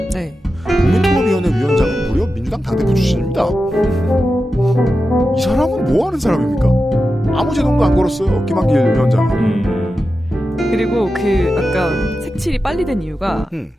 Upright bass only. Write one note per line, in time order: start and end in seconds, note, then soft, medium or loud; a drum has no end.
0.09 0.43 D2 medium
0.45 0.78 E2 loud
0.78 1.11 F#2 loud
1.12 1.45 G2 medium
1.46 1.79 A2 loud
1.80 2.00 C#3 loud
2.02 muted upright bass stroke soft
2.13 2.46 E2 medium
2.47 2.81 C2 medium
2.81 3.15 B1 loud
3.16 3.37 C2 medium
3.37 muted upright bass stroke soft
3.50 3.83 D2 medium
3.83 4.17 F2 loud
4.18 4.38 G2 medium
4.40 muted upright bass stroke soft
4.53 4.86 B2 medium
4.86 5.19 E2 medium
5.20 5.53 G2 medium
5.55 5.88 E2 medium
5.88 6.22 D2 medium
6.23 6.56 C2 medium
6.57 6.78 B1 medium
6.79 muted upright bass stroke soft
6.92 7.24 A1 medium
7.24 7.58 G1 medium
7.58 7.91 B1 medium
7.92 8.26 D2 medium
8.27 8.60 G2 medium
8.61 8.94 A2 medium
8.95 9.28 B2 loud
9.29 9.62 G2 medium
9.63 9.97 F2 medium
9.98 10.31 E2 loud
10.32 11.30 C2 medium
11.34 11.98 C2 medium
12.01 12.34 C#2 medium
12.35 13.35 G1 medium
13.39 13.45 C2 medium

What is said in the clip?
네. 국민통합위원회 위원장은 무려 민주당 당대표 출신입니다. 이 사람은 뭐 하는 사람입니까? 아무 제동도 안 걸었어요. 김한길 위원장은. 음. 그리고 그 아까 색칠이 빨리 된 이유가 음.